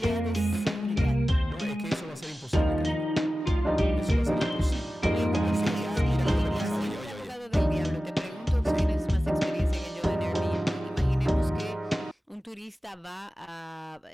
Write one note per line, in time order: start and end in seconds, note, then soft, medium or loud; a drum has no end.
0.02 0.52 F2 loud
0.02 0.31 A#3 medium
0.02 0.31 A#4 loud
0.02 closed hi-hat loud
0.35 0.94 G#3 medium
0.35 0.93 G#4 medium
0.35 closed hi-hat medium
0.53 snare soft
0.67 snare loud
0.67 snare medium
0.67 closed hi-hat medium
0.96 1.22 C2 loud
0.96 1.25 A#3 medium
0.96 1.25 A#4 medium
0.96 kick loud
0.96 closed hi-hat medium
1.28 1.53 D#2 medium
1.28 1.57 C4 medium
1.28 1.56 C5 medium
1.28 kick loud
1.28 closed hi-hat loud
1.59 1.88 G#3 medium
1.59 1.88 G#4 medium
1.59 closed hi-hat medium
1.91 snare loud
1.91 snare medium
1.91 closed hi-hat loud
2.22 open hi-hat medium
2.53 2.91 D#2 loud
2.53 3.55 D#3 medium
2.53 2.82 F3 medium
2.53 3.56 F3 medium
2.53 3.56 G3 medium
2.53 3.56 D#4 loud
2.53 2.81 F4 loud
2.53 kick loud
2.53 closed hi-hat loud
2.85 3.43 D#4 medium
2.85 3.44 D#5 medium
2.85 closed hi-hat medium
3.17 snare loud
3.17 snare medium
3.17 closed hi-hat medium
3.46 3.96 D2 medium
3.46 3.75 F3 medium
3.46 3.74 F4 medium
3.46 kick loud
3.46 closed hi-hat medium
3.65 4.07 F3 medium
3.65 4.07 G3 medium
3.65 4.06 D4 medium
3.65 4.07 D#4 loud
3.78 4.07 G3 medium
3.78 4.07 G4 medium
3.78 kick loud
3.78 closed hi-hat loud
4.09 4.33 D#2 medium
4.09 4.38 A#3 medium
4.09 4.37 A#4 medium
4.09 kick medium
4.09 closed hi-hat medium
4.26 4.98 F3 medium
4.26 4.98 G3 medium
4.26 4.97 D4 medium
4.26 4.99 D#4 loud
4.40 4.69 C4 medium
4.40 4.69 C5 medium
4.40 snare loud
4.40 snare medium
4.40 closed hi-hat loud
4.59 kick loud
4.72 open hi-hat soft
5.03 5.52 F2 loud
5.03 5.32 G#2 loud
5.03 5.32 F3 medium
5.03 5.33 G3 medium
5.03 5.31 A#3 medium
5.03 5.33 D#4 loud
5.03 5.31 A#4 loud
5.03 closed hi-hat loud
5.33 6.21 G#2 medium
5.33 6.21 F3 medium
5.33 6.22 G#3 medium
5.33 5.93 G#3 medium
5.33 6.22 D#4 loud
5.33 5.93 G#4 medium
5.33 closed hi-hat medium
5.53 snare soft
5.66 snare loud
5.66 snare medium
5.66 closed hi-hat medium
5.96 6.22 C2 medium
5.96 6.25 A#3 medium
5.96 6.24 A#4 medium
5.96 kick loud
5.96 closed hi-hat medium
6.25 6.89 G#2 loud
6.25 6.89 F3 medium
6.25 6.90 G#3 medium
6.25 6.56 C4 medium
6.25 6.90 D#4 loud
6.25 6.56 C5 medium
6.25 kick loud
6.25 closed hi-hat loud
6.29 6.53 D#2 medium
6.60 6.88 G#3 medium
6.60 6.88 G#4 medium
6.60 closed hi-hat medium
7.53 7.91 D#2 loud
7.53 8.55 F3 medium
7.53 8.56 G3 medium
7.53 8.55 D4 medium
7.53 8.56 D#4 loud
7.53 kick loud
7.53 closed hi-hat loud
7.85 closed hi-hat medium
8.17 snare loud
8.17 snare medium
8.17 closed hi-hat medium
8.47 8.96 D2 medium
8.47 kick medium
8.47 closed hi-hat medium
8.65 9.07 F3 medium
8.65 9.07 G3 medium
8.65 9.06 D4 medium
8.65 9.08 D#4 loud
8.78 kick loud
8.78 closed hi-hat loud
9.09 9.33 D#2 medium
9.09 kick medium
9.09 closed hi-hat medium
9.26 9.98 F3 medium
9.26 9.98 G3 medium
9.26 9.97 D4 medium
9.26 9.98 D#4 loud
9.41 snare loud
9.41 snare medium
9.41 closed hi-hat medium
9.60 kick medium
9.73 open hi-hat medium
10.03 10.52 F2 loud
10.03 10.31 G#2 loud
10.03 10.32 F3 medium
10.03 10.33 G3 medium
10.03 10.33 D#4 loud
10.03 closed hi-hat loud
10.33 11.21 G#2 medium
10.33 11.21 F3 medium
10.33 11.22 G3 medium
10.33 11.22 D#4 loud
10.33 closed hi-hat medium
10.53 snare soft
10.67 snare loud
10.67 snare medium
10.67 closed hi-hat medium
10.97 11.22 C2 medium
10.97 kick medium
10.97 closed hi-hat medium
11.25 12.12 G#2 loud
11.25 12.12 F3 medium
11.25 12.12 G3 medium
11.25 12.12 D#4 loud
11.25 kick loud
11.25 closed hi-hat loud
11.29 11.53 D#2 medium
11.60 closed hi-hat medium
11.91 snare loud
11.91 snare medium
11.91 closed hi-hat loud